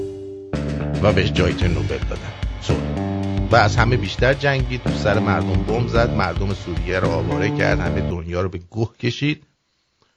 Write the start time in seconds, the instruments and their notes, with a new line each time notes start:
0.53 picked electric bass D2, snare
0.67 snare
0.80 picked electric bass D2
0.94 snare
1.08 snare
1.36 snare
1.49 snare
1.61 picked electric bass G1, kick, crash
1.89 ride
2.02 kick
2.16 ride
2.42 kick, ride
2.69 picked electric bass D2, snare, ride
2.97 picked electric bass G2, ride
3.23 ride
3.37 kick
3.51 picked electric bass G1, ride
3.78 picked electric bass G1, kick, ride
4.05 ride
4.19 kick
4.32 ride
4.59 kick, ride
4.86 picked electric bass D2, snare, ride
5.13 picked electric bass G2, ride
5.41 ride
5.54 kick
5.68 picked electric bass A1, ride
5.95 picked electric bass D2, kick, ride
6.24 ride
6.36 kick
6.50 ride
6.77 kick, ride
6.93 snare
7.03 picked electric bass A1, snare, ride
7.31 picked electric bass D3, ride
7.59 ride
7.72 kick
7.86 picked electric bass D2, ride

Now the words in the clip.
و بهش جایزه نوبل دادن صلح. و از همه بیشتر جنگید تو سر مردم بم زد مردم سوریه رو آواره کرد همه دنیا رو به گوه کشید.